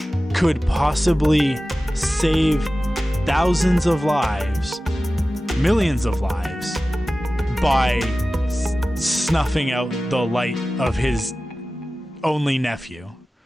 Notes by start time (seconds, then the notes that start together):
Already playing: F#3 B3 D#4 G#4 A#4
0.13 A#4 F#5, mid tom
0.30 G#4 F5, mid tom
0.44 F#4 B4 D#5, floor tom
0.62 D#4 B4, floor tom
0.75 G#1 D#3 G#3 C4 G4 A#4 C5 G5, kick, low conga, shaker
0.92 shaker
1.08 G#4, high conga, shaker
1.24 C5, kick, cross-stick, high conga, shaker
1.38 G4, low conga, shaker
1.56 high conga, shaker
1.71 F1 C5, kick, cross-stick, clap, low conga, shaker
1.88 cross-stick, shaker
2.02 G1 G#4, kick, low conga, shaker
2.20 A#4, shaker
2.33 G#3 C4 G#4 G5, kick, cross-stick, high conga, shaker
2.42 A#4
2.51 F1, shaker
2.65 G1 C5, high conga, shaker
2.82 high conga, shaker
2.96 G#1 G#3 C4 G4 A#4, cross-stick, clap, shaker
3.14 mid tom, shaker
3.28 G#1 G#3 C4 G4 A4 A#4 C5, kick, low conga, shaker
3.37 A#4
3.45 shaker
3.60 G#4, high conga, shaker
3.77 G4 C5, kick, cross-stick, high conga, shaker
3.91 low conga, shaker
4.09 high conga, shaker
4.23 C2 C5, kick, cross-stick, clap, low conga, shaker
4.40 cross-stick, shaker
4.55 low conga, shaker
4.72 A#4, shaker
4.85 D#2 G#3 C4 G4 G#4 A#4, kick, cross-stick, high conga, shaker
5.04 shaker
5.18 kick, high conga, shaker
5.35 high conga, shaker
5.49 B1 F#3 B3 D#4 F#4 A#4, cross-stick, clap, shaker
5.67 mid tom, shaker
5.81 D#5, kick, low conga, shaker
5.98 shaker
6.13 A#4, high conga, shaker
6.30 B4, kick, cross-stick, high conga, shaker
6.44 F#4, low conga, shaker
6.62 high conga, shaker
6.76 B1 B4, kick, cross-stick, clap, low conga, shaker
6.93 cross-stick, shaker
7.08 A#1 G#4, kick, low conga, shaker
7.25 A#4, shaker
7.38 F#3 B3 D#4 G#4, kick, cross-stick, high conga, shaker
7.47 A#4
7.57 B1 A#4, shaker
7.71 A#1 B4, high conga, shaker
7.87 high conga, shaker
8.01 B1 F#3 B3 D#4 F4 F#4 A#4 D#5, cross-stick, clap, shaker
8.19 mid tom, shaker
8.33 B1 F#3 B3 D#4 A#4 B4, kick, low conga, shaker
8.50 shaker
8.65 G#4, high conga, shaker
8.82 A#4, kick, cross-stick, high conga, shaker
8.96 low conga, shaker
9.14 high conga, shaker
9.29 B1 A#4, kick, cross-stick, clap, low conga, shaker
9.46 cross-stick, high conga, shaker
9.91 F#3 B3 D#4 A#4
10.54 F#3 B3 D#4 A#4
10.87 G#1 G#3 C4 G#4 A#4 G#5, kick, floor tom, high conga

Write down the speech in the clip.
could possibly save thousands of lives, millions of lives, by s- snuffing out the light of his only nephew,